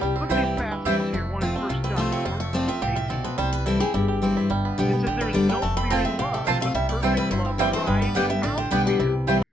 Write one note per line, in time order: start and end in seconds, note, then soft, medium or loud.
0.00 0.22 C2 loud
0.00 0.56 C3 medium
0.00 0.41 G3 medium
0.00 0.14 G4 medium
0.16 0.55 C4 medium
0.29 0.53 C2 medium
0.29 0.57 E3 loud
0.29 0.57 G3 medium
0.29 0.39 C4 medium
0.29 0.57 C4 medium
0.29 0.56 E4 medium
0.29 0.39 E4 medium
0.29 0.58 E4 loud
0.29 0.39 C5 loud
0.29 0.39 G5 medium
0.43 0.83 G4 medium
0.57 0.81 D2 medium
0.57 1.11 G2 medium
0.57 0.97 E4 medium
0.72 1.11 E3 medium
0.85 1.09 E2 medium
0.85 1.13 E3 medium
0.85 1.13 G3 medium
0.85 0.95 C4 medium
0.85 1.14 C4 medium
0.85 1.13 C4 loud
0.85 0.95 E4 loud
0.85 1.14 E4 loud
0.85 0.95 C5 loud
0.85 0.95 G5 loud
1.00 1.14 E4 medium
1.13 1.54 F1 loud
1.13 1.67 F2 medium
1.13 1.53 A3 medium
1.41 1.55 F3 medium
1.41 1.56 A3 loud
1.41 1.84 C4 medium
1.41 1.56 C4 medium
1.41 1.54 F4 loud
1.55 1.95 A3 medium
1.55 1.70 C4 medium
1.55 1.69 F4 medium
1.69 2.10 C2 medium
1.69 2.23 C3 loud
1.69 2.09 F4 medium
1.84 2.12 C4 medium
1.84 1.97 B4 medium
1.96 2.24 F3 medium
1.96 2.37 A3 medium
1.96 2.25 A3 medium
1.96 2.25 C4 medium
1.96 2.25 F4 loud
1.96 2.12 C5 medium
2.12 2.67 C4 medium
2.12 2.25 C#5 medium
2.25 2.66 F1 medium
2.25 2.79 F2 medium
2.25 2.65 F4 medium
2.25 2.40 C5 medium
2.40 2.79 A3 medium
2.40 2.54 C#5 medium
2.53 2.67 F3 loud
2.53 2.93 F3 medium
2.53 2.68 A3 medium
2.53 2.68 C4 loud
2.53 2.67 F4 loud
2.53 2.68 D5 medium
2.68 3.07 C4 medium
2.68 2.83 C4 soft
2.68 2.81 F4 medium
2.68 2.82 E5 loud
2.82 3.22 C2 medium
2.82 3.09 A2 loud
2.82 3.22 G4 medium
2.82 2.96 F5 medium
2.96 3.35 F4 medium
2.96 3.11 E5 medium
3.10 3.37 B2 medium
3.10 3.38 C4 medium
3.10 3.24 D5 medium
3.24 3.38 F3 medium
3.24 3.38 B4 medium
3.38 3.79 C2 loud
3.38 3.91 C3 medium
3.38 3.78 G3 medium
3.38 3.52 C5 medium
3.53 3.66 B4 loud
3.66 3.80 E3 medium
3.66 3.80 G3 loud
3.66 3.81 C4 loud
3.66 3.93 E4 medium
3.66 3.79 E4 loud
3.66 3.80 A4 medium
3.80 3.95 C4 medium
3.80 3.94 E4 medium
3.80 4.07 G4 medium
3.80 3.94 G#4 medium
3.94 4.35 G1 medium
3.94 4.48 G2 medium
3.94 4.34 E4 medium
3.94 4.46 G4 medium
4.08 4.48 G4 medium
4.22 4.49 E3 medium
4.22 4.49 G3 medium
4.22 4.51 C4 medium
4.22 4.49 C4 loud
4.22 4.50 E4 loud
4.37 4.50 E4 medium
4.50 4.71 G1 loud
4.50 5.03 G2 medium
4.50 4.90 G3 medium
4.65 4.92 B3 medium
4.78 5.02 B1 medium
4.78 4.92 D3 loud
4.78 4.92 G3 loud
4.78 4.93 B3 loud
4.78 5.05 G4 medium
4.78 4.91 G4 loud
4.92 5.32 B3 medium
4.92 5.07 B3 medium
4.92 5.05 G4 medium
5.07 5.30 A1 medium
5.07 5.32 D3 loud
5.07 5.46 G4 medium
5.21 5.48 G3 medium
5.21 5.34 B4 medium
5.33 5.58 G1 medium
5.33 5.48 D3 medium
5.33 5.48 G3 medium
5.33 5.48 B3 medium
5.33 5.63 D4 medium
5.33 5.47 G4 loud
5.33 5.48 D5 medium
5.48 5.62 G3 medium
5.48 5.63 B3 soft
5.48 5.62 G4 medium
5.48 5.62 G5 medium
5.62 6.03 F1 medium
5.62 6.16 F2 loud
5.62 6.02 A3 medium
5.62 5.76 A5 loud
5.77 6.04 C4 medium
5.77 5.90 B5 loud
5.90 6.04 F3 medium
5.90 6.05 A3 medium
5.90 6.00 C4 medium
5.90 6.05 C4 loud
5.90 6.00 F4 medium
5.90 6.04 F4 loud
5.90 6.18 G4 medium
5.90 6.00 C5 medium
5.90 6.04 G5 medium
5.90 6.00 A5 medium
6.05 6.44 C4 medium
6.05 6.20 C4 soft
6.05 6.18 F4 medium
6.05 6.18 E5 loud
6.19 6.43 A1 medium
6.19 6.72 C3 medium
6.19 6.58 G4 medium
6.19 6.33 F5 medium
6.33 6.60 A3 medium
6.33 6.48 A4 medium
6.46 6.70 B1 medium
6.46 6.61 F3 medium
6.46 6.61 A3 medium
6.46 6.56 C4 medium
6.46 6.61 C4 medium
6.46 6.56 F4 loud
6.46 6.75 F4 medium
6.46 6.59 F4 loud
6.46 6.56 C5 loud
6.46 6.61 C5 medium
6.46 6.56 A5 loud
6.60 6.75 A3 medium
6.60 6.75 C4 soft
6.60 6.74 F4 medium
6.60 6.74 F5 loud
6.75 7.15 C2 loud
6.75 7.28 C3 medium
6.75 7.17 G3 medium
6.75 6.89 E5 medium
6.89 7.28 E4 medium
6.89 7.03 D5 loud
7.02 7.29 E3 medium
7.02 7.30 G3 loud
7.02 7.12 C4 medium
7.02 7.43 C4 medium
7.02 7.30 C4 loud
7.02 7.12 E4 medium
7.02 7.30 E4 loud
7.02 7.17 C5 medium
7.02 7.12 C5 medium
7.02 7.12 G5 medium
7.17 7.59 G3 medium
7.17 7.30 B4 loud
7.31 7.71 G1 medium
7.31 7.84 G2 loud
7.31 7.71 E4 medium
7.31 7.44 C5 medium
7.45 7.72 C4 medium
7.45 7.58 E4 soft
7.58 7.85 E3 medium
7.58 7.87 G3 medium
7.58 7.86 G3 medium
7.58 7.68 C4 loud
7.58 7.86 C4 loud
7.58 7.68 E4 loud
7.58 7.87 E4 loud
7.58 7.73 G4 medium
7.58 7.69 C5 loud
7.58 7.69 G5 loud
7.73 7.87 C4 medium
7.73 7.87 C5 loud
7.87 8.08 G1 loud
7.87 8.41 G2 medium
7.87 9.27 G3 medium
7.87 8.01 B4 medium
8.01 8.41 B3 medium
8.01 8.15 D5 medium
8.15 8.39 G1 medium
8.15 8.29 D3 loud
8.15 8.29 G3 medium
8.15 8.25 B3 medium
8.15 8.30 B3 loud
8.15 8.42 D4 medium
8.15 8.25 G4 medium
8.15 8.28 G4 loud
8.15 8.25 D5 medium
8.15 8.29 F5 loud
8.15 8.25 G5 medium
8.30 8.44 B3 soft
8.30 8.43 G4 medium
8.30 8.57 G4 medium
8.30 8.43 E5 medium
8.43 8.67 A1 medium
8.43 8.69 D3 medium
8.43 8.83 D4 medium
8.43 8.57 D5 medium
8.58 9.43 G4 medium
8.58 8.71 C5 medium
8.71 8.95 B1 medium
8.71 8.98 D3 medium
8.71 8.98 G3 medium
8.71 8.81 B3 medium
8.71 9.00 B3 medium
8.71 8.99 B3 medium
8.71 8.81 G4 medium
8.71 8.99 G4 loud
8.71 8.85 B4 loud
8.71 8.81 D5 loud
8.71 8.81 G5 loud
8.86 8.99 D4 medium
8.86 9.12 G4 medium
8.99 9.40 C2 medium
8.99 9.43 C3 loud
8.99 9.39 E4 medium
9.27 9.43 E3 medium
9.27 9.43 G3 medium
9.27 9.37 C4 medium
9.27 9.43 C4 medium
9.27 9.37 E4 medium
9.27 9.43 E4 loud
9.27 9.37 C5 medium
9.27 9.37 G5 loud